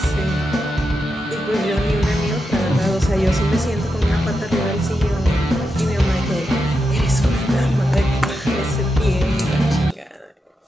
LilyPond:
<<
  \new Staff \with { instrumentName = "Lead electric guitar" } { \time 4/4 \key e \minor \tempo 4 = 121 fis''2.~ fis''8 r8 | r1 | r1 | r1 |
r1 | }
  \new Staff \with { instrumentName = "Tonewheel organ" } { \time 4/4 \key e \minor << { r1 | r1 | r1 | r1 |
r2. g''4 | } \\ { <a d' fis'>8 <a d' a'>8 <a d' fis'>8 <a d' fis'>8 <a d' fis'>8 <a d' fis'>8 <a d' fis'>8 <a d' fis'>8 | <b e' g'>8 <b e' g'>8 <b e' g'>8 <b e' g'>8 <b e' g'>8 <b e' g'>8 <b e' g'>8 <b e' g'>8 | <b e' fis'>8 <b e' g'>8 <b e' g'>8 <b e' fis'>8 <b e' g'>8 <b e' g'>8 <b e' g'>8 <b e' a'>8 | <g c' g'>8 <g c' g'>8 <g c' g'>8 <g c' g'>8 <g c' g'>8 <g c' g'>8 <g c' g'>8 <g c' g'>8 |
<g c' g'>8 <g c' g'>8 <g c' g'>8 <g c' g'>8 <g c' g'>8 <g c' g'>8 <g c' g'>8 <g c' g'>8 | } >> }
  \new Staff \with { instrumentName = "Distorted electric guitar" } { \clef bass \time 4/4 \key e \minor <d a d'>8 <d a d'>8 <d a d'>8 <d a d'>8 <d a d'>8 <d a d'>8 <d a d'>8 <d a d'>8 | e,8 r8 g,8 e,8 e,8 d8 e,8 e,8 | e,8 r8 g,8 e,8 e,8 d8 e,8 e,8 | c8 r8 d8 c8 c8 a,8 c8 c8 |
c8 r8 d8 c8 c8 a,8 d4 | }
  \new Staff \with { instrumentName = "Picked electric bass" } { \clef bass \time 4/4 \key e \minor d,4 d4 r2 | e,,8 r8 g,,8 e,,8 e,,8 d,8 e,,8 e,,8 | e,,8 r8 g,,8 e,,8 e,,8 d,8 e,,8 e,,8 | c,8 r8 d,8 c,8 c,8 a,,8 c,8 c,8 |
c,8 r8 d,8 c,8 c,8 a,,8 d,4 | }
  \new DrumStaff \with { instrumentName = "Drums" } \drummode { \time 4/4 <hh bd>8 hh8 <hh sn>8 <hh bd>16 bd16 r4 sn8 bd16 bd16 | <cymc bd>8 hho8 <hho sn>8 hho8 <hho bd>16 sn16 <hho bd>8 <hho sn>8 hho8 | <hho bd>8 hho8 <hho sn>8 hho8 <hho bd>8 <hho bd>8 <hho sn>8 hho8 | <cymc bd>8 hho8 <hho sn>8 hho8 <hho bd>8 <hho bd>8 <hho sn>8 hho8 |
<hho bd>8 hho8 <hho sn>8 hho8 <hho bd>8 <hho bd>8 tommh16 sn16 toml16 tomfh16 | }
>>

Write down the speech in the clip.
Sí. Y pues yo ni una ni otra, ¿verdad? O sea, yo sí me siento con una pata arriba del sillón y mi mamá de que eres una dama, de que baja ese pie y la chingada.